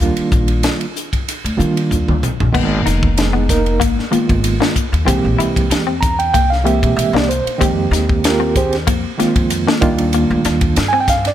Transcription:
0.00 upright bass D#2, reed electric piano D#3 G3 A#3 D4 F4, kick, hi-hat pedal, ride
0.17 muted upright bass stroke, ride
0.32 upright bass A#1, kick, hi-hat pedal
0.48 ride
0.63 snare, hi-hat pedal, ride
0.81 ride
0.96 hi-hat pedal
1.13 kick, ride
1.28 hi-hat pedal, ride
1.44 upright bass D2, ride
1.57 reed electric piano D#3 G3 A#3 D4 F4, upright bass D#3, hi-hat pedal
1.77 ride
1.91 upright bass D#2, kick, hi-hat pedal
2.08 upright bass D2, mid tom
2.23 upright bass C2, hi-hat pedal, mid tom
2.40 upright bass A#1, floor tom
2.53 upright bass G#1, reed electric piano D#3 G#3 A#3 B3 D#4, clean electric guitar B3, kick, crash
2.86 upright bass F1, clean electric guitar D#4, snare, hi-hat pedal, ride
3.03 kick
3.17 reed electric piano G#3 B3 D#4 G#4, snare, hi-hat pedal, ride
3.33 clean electric guitar B3
3.49 reed electric piano A#3 D#4 A#4, kick, snare, hi-hat pedal, ride
3.66 ride
3.80 upright bass G#1, clean electric guitar A#3, kick, hi-hat pedal, ride
3.99 snare
4.11 reed electric piano D#3 G#3 A#3 B3 F4, clean electric guitar A#3, muted upright bass stroke, hi-hat pedal, ride
4.29 upright bass G#1, kick, ride
4.44 hi-hat pedal, ride
4.60 clean electric guitar A#3, snare
4.76 kick, hi-hat pedal, ride
4.93 upright bass D#2, ride
5.05 upright bass C2, reed electric piano E3 G#3 A#3 C4 G4, clean electric guitar C4, kick, hi-hat pedal, ride
5.24 upright bass A#1
5.39 upright bass C2, clean electric guitar E4, hi-hat pedal, ride
5.56 kick, ride
5.70 upright bass E2, snare, hi-hat pedal, ride
5.87 clean electric guitar C4
6.01 reed electric piano A#5, kick, hi-hat pedal, ride
6.19 reed electric piano G5, ride
6.34 upright bass C2, clean electric guitar A#3, reed electric piano G5, kick, hi-hat pedal, ride
6.50 reed electric piano F5, snare
6.64 reed electric piano E3 G#3 A#3 C4 G4 E5, clean electric guitar A#3, hi-hat pedal, ride
6.83 upright bass C3, kick, ride
6.96 upright bass C2, reed electric piano E5, hi-hat pedal, ride
7.13 upright bass C2, clean electric guitar A#3, reed electric piano D5, snare
7.29 reed electric piano C5, hi-hat pedal, ride
7.45 muted upright bass stroke, ride
7.58 upright bass F2, reed electric piano D#3 G#3 A#3 C4 G4, clean electric guitar C4, kick, hi-hat pedal, ride
7.91 upright bass D#2, clean electric guitar D#4, snare, hi-hat pedal, ride
8.09 kick
8.24 reed electric piano A#3 F4 G4 A#4, snare, hi-hat pedal, ride
8.40 clean electric guitar C4
8.56 reed electric piano C4 G4 G#4 C5, kick, hi-hat pedal, ride
8.73 snare, ride
8.87 upright bass F2, clean electric guitar A#3, kick, hi-hat pedal, ride
9.18 reed electric piano D#3 G#3 A#3 C4 F4, clean electric guitar A#3, muted upright bass stroke, snare, hi-hat pedal, ride
9.36 upright bass F2, kick, ride
9.50 hi-hat pedal, ride
9.67 clean electric guitar A#3, snare
9.81 upright bass D#2, reed electric piano D#3 G3 A#3 D4 F4, kick, hi-hat pedal, ride
9.98 ride
10.13 clean electric guitar A#3, hi-hat pedal, ride
10.30 upright bass D2
10.45 upright bass D#2, clean electric guitar D4, snare, hi-hat pedal, ride
10.61 kick, ride
10.76 upright bass G2, snare, hi-hat pedal, ride
10.88 reed electric piano G#5
10.93 clean electric guitar C4
11.00 reed electric piano G5
11.08 reed electric piano F5, kick, snare, hi-hat pedal, ride
11.25 reed electric piano D5, snare, ride

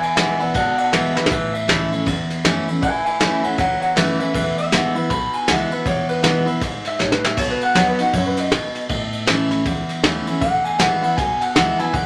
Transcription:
Already playing: steel-string acoustic guitar E2
0.01 clean electric guitar E5 G#5, muted upright bass stroke, ride
0.16 upright bass B1, steel-string acoustic guitar E3 G#3 B3 E4, clean electric guitar E5 G#5, snare, ride
0.39 upright bass B1, steel-string acoustic guitar B3 E4, clean electric guitar D5 F#5, ride
0.54 upright bass G#1, steel-string acoustic guitar B2, clean electric guitar D5 F#5, kick, snare, ride
0.78 clean electric guitar D5 F#5, muted upright bass stroke, ride
0.92 upright bass G#1, steel-string acoustic guitar E3 G#3 B3 E4, clean electric guitar B4 E5, snare, ride
1.15 steel-string acoustic guitar B3 E4, clean electric guitar B4 E5, muted upright bass stroke, snare
1.26 snare
1.30 upright bass A1, steel-string acoustic guitar A2, clean electric guitar B4 E5, kick, ride
1.53 clean electric guitar E5, ride
1.68 upright bass C#2, steel-string acoustic guitar E3 A3 C#4 E4, snare, ride
1.92 steel-string acoustic guitar C#4 E4, ride
2.06 steel-string acoustic guitar E2, upright bass E2, kick, snare, ride
2.30 muted upright bass stroke, snare, ride
2.44 upright bass F#2, steel-string acoustic guitar E3 A3 C#4 E4, snare, ride
2.68 steel-string acoustic guitar C#4 E4, muted upright bass stroke, ride
2.82 upright bass A1, steel-string acoustic guitar A2, clean electric guitar E5 G#5, kick, ride
3.05 clean electric guitar E5 G#5, muted upright bass stroke, ride
3.20 upright bass E2, steel-string acoustic guitar E3 A3 C#4 E4, clean electric guitar E5 G#5, snare, ride
3.43 upright bass E2, steel-string acoustic guitar C#4 E4, clean electric guitar C#5 F#5, ride
3.58 upright bass C#2, steel-string acoustic guitar E2, clean electric guitar C#5 F#5, kick, snare, ride
3.80 clean electric guitar C#5 F#5, muted upright bass stroke, ride
3.96 upright bass F#1, steel-string acoustic guitar E3 A3 C#4 E4, clean electric guitar B4 E5, snare, ride
4.19 steel-string acoustic guitar C#4 E4, clean electric guitar B4 E5, muted upright bass stroke, ride
4.34 upright bass E1, steel-string acoustic guitar E2, clean electric guitar B4 E5, kick, ride
4.58 clean electric guitar E5, ride
4.72 upright bass G#1, steel-string acoustic guitar E3 G#3 B3 E4, snare, ride
4.95 steel-string acoustic guitar B3 E4, muted upright bass stroke, ride
5.10 upright bass B1, steel-string acoustic guitar B2, clean electric guitar B5, kick, snare, ride
5.33 clean electric guitar G#5, ride
5.48 upright bass C#2, steel-string acoustic guitar E3 G#3 B3 E4, clean electric guitar F#5, snare, ride
5.71 steel-string acoustic guitar B3 E4, clean electric guitar E5, ride
5.86 upright bass E1, steel-string acoustic guitar E2, clean electric guitar C#5, kick, ride
6.09 clean electric guitar B4, muted upright bass stroke, ride
6.23 upright bass B1, steel-string acoustic guitar E3 G#3 B3 E4, clean electric guitar B4, snare, ride
6.46 steel-string acoustic guitar B3 E4, ride
6.61 upright bass G#1, steel-string acoustic guitar G#2, kick, snare, ride
6.85 clean electric guitar E5, snare, ride
6.99 upright bass A1, steel-string acoustic guitar A2, clean electric guitar C#5, snare
7.12 clean electric guitar B4, snare
7.22 clean electric guitar E5, muted upright bass stroke, snare
7.37 upright bass B1, steel-string acoustic guitar B2, clean electric guitar C#5, kick, ride, crash
7.50 clean electric guitar B4
7.61 clean electric guitar F#5, ride
7.75 upright bass D#2, steel-string acoustic guitar F#3 B3 D#4 F#4, clean electric guitar C#5, snare, ride
7.88 clean electric guitar B4
7.98 steel-string acoustic guitar D#4 F#4, clean electric guitar F#5, muted upright bass stroke, snare, ride
8.13 steel-string acoustic guitar F#2, upright bass F#2, clean electric guitar C#5, kick, ride
8.26 clean electric guitar B4
8.37 clean electric guitar D#5, snare, ride
8.52 upright bass G#1, steel-string acoustic guitar B2, snare, ride
8.75 muted upright bass stroke, snare, ride
8.89 upright bass A1, steel-string acoustic guitar A2, kick, ride
9.13 ride
9.27 upright bass E2, steel-string acoustic guitar E3 A3 C#4 E4, snare, ride
9.50 upright bass E2, steel-string acoustic guitar C#4 E4, snare, ride
9.66 upright bass C#2, steel-string acoustic guitar E2, kick, snare, ride
9.89 snare, ride
10.03 upright bass D#2, steel-string acoustic guitar E3 A3 C#4 E4, snare, ride
10.27 steel-string acoustic guitar C#4 E4, muted upright bass stroke, ride
10.41 upright bass E1, steel-string acoustic guitar E2, clean electric guitar F#5, kick, ride
10.65 clean electric guitar G#5, muted upright bass stroke, ride
10.79 upright bass G#1, steel-string acoustic guitar E3 G#3 B3 E4, clean electric guitar F#5, snare, ride
11.02 steel-string acoustic guitar B3 E4, clean electric guitar F#5, muted upright bass stroke, ride
11.17 upright bass B1, steel-string acoustic guitar B2, clean electric guitar G#5, kick, snare, ride
11.40 clean electric guitar F#5, muted upright bass stroke, snare, ride
11.55 upright bass C#2, steel-string acoustic guitar E3 G#3 B3 E4, clean electric guitar F#5, snare, ride
11.79 steel-string acoustic guitar B3 E4, clean electric guitar G#5, snare, ride
11.93 upright bass E1, steel-string acoustic guitar E2, clean electric guitar F#5, kick, ride

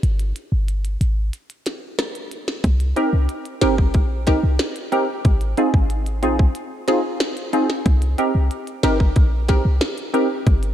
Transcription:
0.03 808-style bass G1, closed hi-hat
0.19 closed hi-hat
0.36 closed hi-hat
0.52 808-style bass G1
0.68 closed hi-hat
0.85 closed hi-hat
1.01 808-style bass G#1, closed hi-hat
1.33 closed hi-hat
1.50 closed hi-hat
1.66 snare, closed hi-hat
1.99 cross-stick, snare, closed hi-hat
2.15 closed hi-hat
2.31 closed hi-hat
2.48 snare
2.64 808-style bass C2, kick, closed hi-hat
2.80 closed hi-hat
2.96 synth stab C4 D#4 G4 A#4, closed hi-hat
3.13 808-style bass C2
3.29 closed hi-hat
3.45 closed hi-hat
3.61 808-style bass G1, synth stab C4 D#4 G4 A#4, snare, closed hi-hat
3.78 kick
3.94 808-style bass A#1, kick, closed hi-hat
4.27 synth stab C4 D#4 G4 A#4, kick, snare, closed hi-hat
4.43 808-style bass C2
4.59 snare, closed hi-hat
4.76 closed hi-hat
4.92 synth stab C4 D#4 G4 A#4, closed hi-hat
5.25 808-style bass G#1, kick, closed hi-hat
5.41 closed hi-hat
5.57 synth stab C4 D#4 F4 G#4, closed hi-hat
5.74 808-style bass G#1, kick
5.90 closed hi-hat
6.06 closed hi-hat
6.22 808-style bass A#1, synth stab C4 D#4 F4 G#4, closed hi-hat
6.39 kick
6.55 closed hi-hat
6.88 synth stab C4 D#4 F4 G#4, snare, closed hi-hat
7.20 snare, closed hi-hat
7.37 closed hi-hat
7.53 synth stab C4 D#4 F4 G#4, closed hi-hat
7.70 snare
7.86 808-style bass C2, kick, closed hi-hat
8.02 closed hi-hat
8.18 synth stab C4 D#4 G4 A#4, closed hi-hat
8.35 808-style bass C2
8.51 closed hi-hat
8.67 closed hi-hat
8.83 808-style bass G1, synth stab C4 D#4 G4 A#4, snare, closed hi-hat
9.00 kick
9.16 808-style bass A#1, kick, closed hi-hat
9.48 synth stab C4 D#4 G4 A#4, kick, snare, closed hi-hat
9.65 808-style bass C2
9.81 snare, closed hi-hat
9.98 closed hi-hat
10.14 synth stab C4 D#4 G4 A#4, closed hi-hat
10.47 808-style bass G1, kick, closed hi-hat
10.63 closed hi-hat

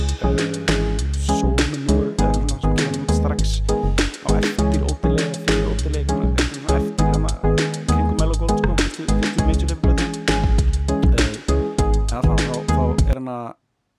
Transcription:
Already playing: fm bass C#2
0.09 closed hi-hat
0.23 fm bass B1, synth stab E3 G#3 C#4 G#4
0.39 snare, closed hi-hat
0.54 closed hi-hat
0.68 fm bass G#1, synth stab E3 G#3 C#4 G#4, snare, closed hi-hat
0.99 fm bass C#2, closed hi-hat
1.14 closed hi-hat
1.28 synth stab E3 G#3 C#4 G#4, closed hi-hat
1.44 fm bass B1
1.58 snare, closed hi-hat
1.74 closed hi-hat
1.88 fm bass C#2, synth stab E3 G#3 C#4 G#4, closed hi-hat
2.18 fm bass G#1, synth stab D#3 G#3 B3 G#4, closed hi-hat
2.34 closed hi-hat
2.49 closed hi-hat
2.63 fm bass G#1, synth stab D#3 G#3 B3 G#4
2.78 snare, closed hi-hat
2.94 closed hi-hat
3.08 fm bass D#2, synth stab D#3 G#3 B3 G#4, closed hi-hat
3.39 fm bass G#1, closed hi-hat
3.54 closed hi-hat
3.68 synth stab D#3 G#3 B3 G#4, closed hi-hat
3.84 fm bass F#1
3.98 snare, closed hi-hat
4.14 closed hi-hat
4.28 fm bass G#1, synth stab D#3 G#3 B3 G#4, closed hi-hat
4.43 snare
4.58 fm bass C#2, synth stab E3 G#3 C#4 G#4, closed hi-hat
4.74 closed hi-hat
4.89 closed hi-hat
5.03 fm bass B1, synth stab E3 G#3 C#4 G#4
5.18 snare, closed hi-hat
5.34 closed hi-hat
5.48 fm bass G#1, synth stab E3 G#3 C#4 G#4, snare, closed hi-hat
5.79 fm bass C#2, closed hi-hat
5.94 closed hi-hat
6.08 synth stab E3 G#3 C#4 G#4, closed hi-hat
6.24 fm bass B1
6.38 snare, closed hi-hat
6.54 closed hi-hat
6.68 fm bass C#2, synth stab E3 G#3 C#4 G#4, closed hi-hat
6.98 fm bass G#1, synth stab D#3 G#3 B3 G#4, closed hi-hat
7.14 closed hi-hat
7.29 closed hi-hat
7.43 fm bass G#1, synth stab D#3 G#3 B3 G#4
7.58 snare, closed hi-hat
7.74 closed hi-hat
7.88 fm bass D#2, synth stab D#3 G#3 B3 G#4, closed hi-hat
8.19 fm bass G#1, closed hi-hat
8.34 closed hi-hat
8.48 synth stab D#3 G#3 B3 G#4, closed hi-hat
8.64 fm bass F#1, cross-stick
8.78 snare, closed hi-hat
8.94 closed hi-hat
9.08 fm bass G#1, synth stab D#3 G#3 B3 G#4, closed hi-hat
9.23 snare
9.38 fm bass C#2, synth stab E3 G#3 C#4 G#4, kick, closed hi-hat
9.54 closed hi-hat
9.69 closed hi-hat
9.83 fm bass B1, synth stab E3 G#3 C#4 G#4, kick
9.98 snare, closed hi-hat
10.14 closed hi-hat
10.28 fm bass G#1, synth stab E3 G#3 C#4 G#4, snare, closed hi-hat
10.44 kick
10.58 fm bass C#2, kick, closed hi-hat
10.73 closed hi-hat
10.88 synth stab E3 G#3 C#4 G#4, closed hi-hat
11.03 fm bass B1, kick
11.18 snare, closed hi-hat
11.34 closed hi-hat
11.48 fm bass C#2, synth stab E3 G#3 C#4 G#4, closed hi-hat
11.78 fm bass G#1, synth stab D#3 G#3 B3 G#4, kick, closed hi-hat
11.94 closed hi-hat
12.09 closed hi-hat
12.23 fm bass G#1, synth stab D#3 G#3 B3 G#4, kick
12.38 snare, closed hi-hat
12.54 closed hi-hat
12.68 fm bass D#2, synth stab D#3 G#3 B3 G#4, closed hi-hat
12.98 fm bass G#1, kick, closed hi-hat

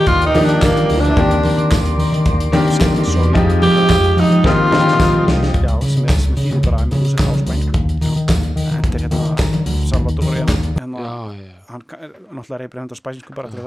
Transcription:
Already playing: grand piano F3 A#3 D4 D#4 G4, tonewheel organ A#4 D5 G5 D6
0.07 picked electric bass D#2, tenor saxophone F4, kick, closed hi-hat, muted conga
0.21 closed hi-hat
0.26 tenor saxophone D#4
0.34 picked electric bass D#3, grand piano F3 A#3 D4 D#4 G4, open hi-hat, muted conga
0.45 tenor saxophone D4
0.49 closed hi-hat
0.62 picked electric bass D#3, tenor saxophone A#3, kick, snare, clap, closed hi-hat, tambourine, high conga
0.77 closed hi-hat, high conga
0.89 picked electric bass D2, open hi-hat, high conga
1.00 tenor saxophone D4
1.05 closed hi-hat
1.16 picked electric bass D#2, grand piano D#3 A#3 C4 D4 G4, tonewheel organ C6, kick, closed hi-hat, muted conga
1.31 closed hi-hat
1.43 picked electric bass D#3, open hi-hat, muted conga
1.58 picked electric bass D#3, closed hi-hat
1.72 picked electric bass D#2, kick, snare, clap, closed hi-hat, tambourine, high conga
1.86 closed hi-hat
1.98 picked electric bass D#3, open hi-hat
2.12 picked electric bass D#3, closed hi-hat
2.26 picked electric bass D#2, kick, closed hi-hat, muted conga
2.40 closed hi-hat
2.52 grand piano D#3 A#3 C4 D4 G4, picked electric bass D#3, open hi-hat, muted conga
2.68 closed hi-hat
2.81 picked electric bass D#3, kick, snare, clap, closed hi-hat, tambourine, high conga
2.95 closed hi-hat, high conga
3.07 picked electric bass E2, open hi-hat, high conga
3.23 closed hi-hat
3.33 picked electric bass F2, grand piano F3 G3 C4 D#4 G4, tonewheel organ G#3 F5 G5 D#6, kick, closed hi-hat, muted conga
3.40 grand piano G#3
3.50 closed hi-hat
3.62 picked electric bass F3, tenor saxophone G4, open hi-hat, muted conga
3.77 picked electric bass F3, closed hi-hat
3.89 picked electric bass F2, kick, snare, clap, closed hi-hat, tambourine, high conga
4.04 closed hi-hat
4.17 picked electric bass F3, tenor saxophone D#4, open hi-hat
4.31 picked electric bass F3, closed hi-hat
4.44 picked electric bass D#3, grand piano F3 A#3 C4 D#4 G4, tenor saxophone F4, tonewheel organ C5 D#6, kick, snare, muted conga
4.71 picked electric bass D#3, grand piano F3 A#3 C4 D#4 F4, snare, muted conga, low conga
4.79 grand piano G4
4.88 snare
5.00 picked electric bass D#3, kick, snare, tambourine, high conga
5.14 high conga
5.27 picked electric bass C2, snare, high conga
5.43 snare
5.54 picked electric bass C#2, kick, closed hi-hat, muted conga
5.68 closed hi-hat
5.81 picked electric bass C#3, open hi-hat, muted conga
5.97 picked electric bass C#3, closed hi-hat
6.09 picked electric bass C#2, kick, snare, clap, closed hi-hat, tambourine, high conga
6.23 closed hi-hat
6.37 picked electric bass C#3, open hi-hat
6.51 picked electric bass C#3, closed hi-hat, low conga
6.63 picked electric bass C#2, kick, closed hi-hat, muted conga
6.78 closed hi-hat
6.91 picked electric bass C#3, open hi-hat, muted conga
7.05 closed hi-hat
7.19 picked electric bass C#3, kick, snare, clap, closed hi-hat, tambourine, high conga
7.34 closed hi-hat, high conga
7.46 picked electric bass D2, open hi-hat, high conga
7.62 closed hi-hat
7.74 picked electric bass D#2, kick, closed hi-hat, muted conga
7.89 closed hi-hat
8.01 picked electric bass D#3, open hi-hat, muted conga
8.16 picked electric bass D#3, closed hi-hat
8.29 picked electric bass D#2, kick, snare, clap, closed hi-hat, tambourine, high conga
8.43 closed hi-hat
8.56 picked electric bass D#3, open hi-hat
8.71 picked electric bass D#3, closed hi-hat
8.84 picked electric bass D#2, kick, closed hi-hat, muted conga
8.99 closed hi-hat
9.11 picked electric bass D#3, open hi-hat, muted conga, low conga
9.25 closed hi-hat
9.38 picked electric bass D#3, kick, snare, clap, closed hi-hat, tambourine, high conga
9.53 closed hi-hat, high conga
9.66 picked electric bass D2, open hi-hat, high conga
9.81 closed hi-hat
9.94 picked electric bass D#2, kick, closed hi-hat, muted conga
10.09 closed hi-hat
10.21 picked electric bass D#3, open hi-hat, muted conga
10.36 picked electric bass D#3, closed hi-hat
10.48 picked electric bass D#2, kick, snare, clap, closed hi-hat, tambourine, high conga
10.63 closed hi-hat

